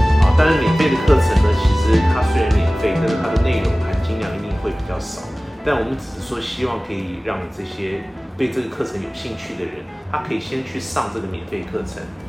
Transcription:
Already playing: tine electric piano E4 F#4 A4 C5, analog synth lead A5
0.10 analog synth bass D2, closed hi-hat
0.22 analog synth bass E2, analog synth lead B5, kick, closed hi-hat
0.38 tine electric piano D4 F#4 G4 B4, closed hi-hat
0.51 closed hi-hat
0.67 analog synth bass E3, closed hi-hat
0.80 snare, clap
0.95 tine electric piano D4 F#4 G4 B4, closed hi-hat
1.08 analog synth bass E2, analog synth lead A5, kick, closed hi-hat
1.24 closed hi-hat
1.36 analog synth bass E2, analog synth lead B5, kick, closed hi-hat
1.52 tine electric piano D4 F#4 G4 B4, closed hi-hat
1.65 analog synth bass D2, analog synth lead B5, kick, closed hi-hat
1.81 closed hi-hat
1.94 analog synth bass E2, analog synth lead A5, snare, clap
2.09 tine electric piano D4 F#4 G4 B4, closed hi-hat
2.22 analog synth bass D2, analog synth lead G5, open hi-hat
2.38 closed hi-hat
2.51 analog synth bass E2, analog synth lead E5, kick, closed hi-hat
2.66 tine electric piano D4 F#4 G4 B4, closed hi-hat
2.80 closed hi-hat
2.95 analog synth bass E3, closed hi-hat
3.09 snare, clap
3.23 tine electric piano D4 F#4 G4 B4, closed hi-hat
3.36 analog synth bass E2, kick, closed hi-hat
3.53 closed hi-hat
3.65 analog synth bass E2, kick, closed hi-hat
3.81 tine electric piano D4 F#4 G4 B4, closed hi-hat
3.93 analog synth bass E2, kick, closed hi-hat
4.10 closed hi-hat
4.22 analog synth bass E3, snare, clap
4.38 tine electric piano D4 F#4 G4 B4, closed hi-hat
4.51 analog synth bass A1, tine electric piano D4 E4 G4 B4, analog synth lead G5, kick, open hi-hat
4.67 analog synth bass G1, closed hi-hat
4.79 analog synth bass A1, kick, closed hi-hat
4.95 tine electric piano D4 E4 G4 D5, closed hi-hat
5.08 closed hi-hat
5.17 analog synth lead G#5
5.24 analog synth bass A2, analog synth lead A5, closed hi-hat
5.37 snare, clap
5.52 tine electric piano D4 E4 G4 B4, closed hi-hat
5.65 analog synth bass A1, analog synth lead G5, kick, closed hi-hat
5.81 closed hi-hat
5.94 analog synth bass A1, analog synth lead G5, kick, closed hi-hat
6.09 tine electric piano D4 E4 G4 A4, closed hi-hat
6.22 analog synth bass G1, kick, closed hi-hat
6.38 closed hi-hat
6.51 analog synth bass A1, analog synth lead E5, snare, clap
6.67 tine electric piano D4 E4 G4 C5, closed hi-hat
6.79 analog synth bass D2, tine electric piano E4 F#4 A4 C5, analog synth lead E5, open hi-hat
6.95 closed hi-hat
7.07 analog synth bass D2, analog synth lead F#5, kick, closed hi-hat
7.23 tine electric piano E4 F#4 A4 C5, closed hi-hat
7.37 closed hi-hat
7.52 analog synth bass D3, closed hi-hat
7.66 snare, clap
7.81 tine electric piano E4 F#4 A4 C5, closed hi-hat
7.93 analog synth bass D2, kick, closed hi-hat
8.10 closed hi-hat
8.22 analog synth bass E2, analog synth lead E5, kick, high tom
8.37 tine electric piano D4 F#4 G4 B4
8.51 analog synth bass B2
8.67 mid tom
8.79 analog synth bass E3, mid tom
8.95 analog synth bass E2, tine electric piano D4 F#4 G4 B4, mid tom
9.08 floor tom
9.24 analog synth bass D2, floor tom

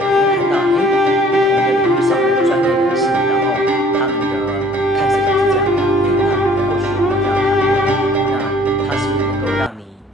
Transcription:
0.00 lute G3 D4, horsehead fiddle G4
0.26 lute G3 D4
0.32 horsehead fiddle G4
0.38 lute G3 D4, horsehead fiddle F4
0.52 lute G3 D4
0.78 lute G3 D4, horsehead fiddle G4
0.92 lute G3 D4
1.05 lute G3 D4
1.32 lute G3 D4, horsehead fiddle G4
1.44 lute G3 D4
1.57 lute G3 D4
1.83 lute G3 D4, horsehead fiddle F4
1.97 lute G3 D4
2.10 lute F3 C4
2.14 horsehead fiddle G4
2.36 lute F3 C4, horsehead fiddle F4
2.51 lute F3 C4
2.63 lute F3 C4, horsehead fiddle F4
2.89 lute F3 C4
2.94 horsehead fiddle G4
3.02 lute F3 C4
3.14 lute G3 D4
3.41 lute G3 D4
3.54 lute G3 D4
3.67 lute G3 D4
3.93 lute G3 D4
4.08 lute G3 D4
4.20 double bass G1, lute G3 D4
4.47 lute G3 D4
4.61 lute G3 D4
4.73 lute G3 D4, horsehead fiddle G4
4.99 lute G3 D4
5.13 lute G3 D4
5.26 lute G3 D4
5.52 lute G3 D4
5.66 lute G3 D4, horsehead fiddle F4
5.77 lute G3 D4
6.04 lute G3 D4
6.17 lute G3 D4, horsehead fiddle G4
6.31 lute G3 D4
6.45 horsehead fiddle F4
6.57 lute G3 D4
6.70 lute G3 D4
6.83 lute G3 D4
6.99 horsehead fiddle G4
7.10 lute G3 D4
7.23 lute G3 D4
7.35 lute G3 D4
7.61 lute G3 D4
7.74 lute G3 D4
7.87 lute G3 D4
8.14 lute G3 D4
8.27 lute G3 D4
8.40 double bass G1, lute G3 D4
8.65 lute G3 D4
8.79 lute G3 D4
8.91 lute G3 D4
9.19 lute G3 D4
9.33 lute G3 D4
9.45 lute G3 D4, horsehead fiddle A#4

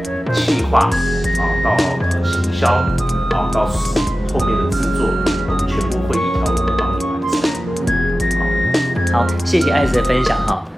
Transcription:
Already playing: tine electric piano F3 C#4 A#4
0.05 flute C#5, closed hi-hat
0.27 808-style bass A#2, flute C5
0.37 snare, closed hi-hat
0.48 flute A#4, snare
0.59 808-style bass C#2, closed hi-hat
0.68 tine electric piano F3 C#4 A#4
0.81 808-style bass A#2, closed hi-hat
0.89 808-style bass F1, tine electric piano F3 C4, analog synth pad G#3 C4 F4 C5, flute G#6, closed hi-hat, crash
0.96 tine electric piano G#4
1.24 808-style bass G#1, flute A#6, closed hi-hat
1.35 closed hi-hat
1.68 808-style bass C3
1.79 snare, closed hi-hat
2.00 808-style bass F2, flute G#6
2.11 closed hi-hat
2.23 flute F6
2.33 closed hi-hat
2.44 closed hi-hat
2.65 flute F6, closed hi-hat
2.87 808-style bass F1
2.98 808-style bass F1, flute D#6, closed hi-hat
3.09 closed hi-hat
3.31 cross-stick
3.53 closed hi-hat
3.74 808-style bass F1, flute C#6
3.85 closed hi-hat
3.96 flute C6, snare
4.07 808-style bass F1, closed hi-hat
4.29 808-style bass G#1, closed hi-hat
4.36 808-style bass F#1, tine electric piano F#3 C#4, analog synth pad C#4 F#4 C#5, flute D#6, closed hi-hat
4.43 tine electric piano G#4
4.61 808-style bass F#2
4.72 808-style bass F#1, flute F6, closed hi-hat
4.83 closed hi-hat
5.26 snare, closed hi-hat
5.48 808-style bass F#1, flute D#6
5.59 closed hi-hat
5.71 flute C#6
5.81 808-style bass A#1, closed hi-hat
5.92 closed hi-hat
6.10 tine electric piano F3 C#4, analog synth pad A#3 F4, flute C#6, closed hi-hat
6.17 tine electric piano A#4
6.35 808-style bass A#1
6.45 808-style bass A#1, flute D#6, closed hi-hat
6.57 closed hi-hat
6.68 cross-stick
6.79 cross-stick
7.00 flute C#6, closed hi-hat
7.22 flute C6
7.33 snare, closed hi-hat
7.43 flute A#5, snare
7.55 closed hi-hat
7.64 tine electric piano F3 C#4 A#4
7.76 closed hi-hat
7.85 808-style bass F1, tine electric piano F3 C4, analog synth pad G#3 C4 C5, flute G#6, closed hi-hat
7.91 tine electric piano G#4
8.20 808-style bass G#1, flute A#6, closed hi-hat
8.31 closed hi-hat
8.63 808-style bass C3
8.74 snare, closed hi-hat
8.96 808-style bass F2, flute G#6
9.07 closed hi-hat
9.18 flute F6
9.29 closed hi-hat
9.40 closed hi-hat
9.61 flute F6, closed hi-hat
9.83 808-style bass F1
9.94 808-style bass F1, flute D#6, closed hi-hat
10.05 closed hi-hat
10.26 cross-stick
10.48 closed hi-hat

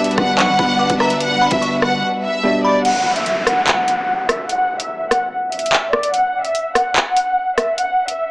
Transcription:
Already playing: felt piano B2 G3 D4 B4, string section G3 D4 B4, violin section E5, synth bell D6
0.04 closed hi-hat
0.11 closed hi-hat
0.18 808-style bass G1, violin section F#5, kick, cross-stick
0.38 808-style bass B1, violin section F#5, synth bell C#6, clap, closed hi-hat
0.49 808-style bass G1
0.59 808-style bass G1, synth bell B5, kick
0.79 synth bell D6
0.90 808-style bass G1, kick, closed hi-hat
1.00 violin section E5, synth bell A#5, cross-stick
1.10 closed hi-hat
1.20 violin section F#5, closed hi-hat
1.42 synth bell B5
1.51 808-style bass G1, violin section E5, kick, closed hi-hat
1.62 synth bell C#6, closed hi-hat
1.82 violin section F#5, cross-stick
2.23 violin section E5
2.43 felt piano B2 G3 D4 D5
2.64 violin section D5, synth bell B5
2.85 violin section F#5, closed hi-hat, crash, downlifter
3.15 violin section E5, closed hi-hat
3.26 closed hi-hat
3.47 violin section F#5, cross-stick, closed hi-hat
3.67 violin section F#5, clap, closed hi-hat
3.88 closed hi-hat
4.29 violin section E5, cross-stick, closed hi-hat
4.49 violin section F#5, closed hi-hat
4.80 violin section E5, closed hi-hat
5.11 violin section F#5, cross-stick, closed hi-hat
5.52 violin section E5, closed hi-hat
5.59 closed hi-hat
5.66 closed hi-hat
5.73 clap
5.93 violin section D5, cross-stick
6.03 closed hi-hat
6.14 violin section F#5, closed hi-hat
6.44 violin section E5, closed hi-hat
6.55 closed hi-hat
6.75 violin section F#5, cross-stick, closed hi-hat
6.96 violin section F#5, clap, closed hi-hat
7.17 closed hi-hat
7.57 violin section E5, cross-stick, closed hi-hat
7.78 violin section F#5, closed hi-hat
8.08 violin section E5, closed hi-hat

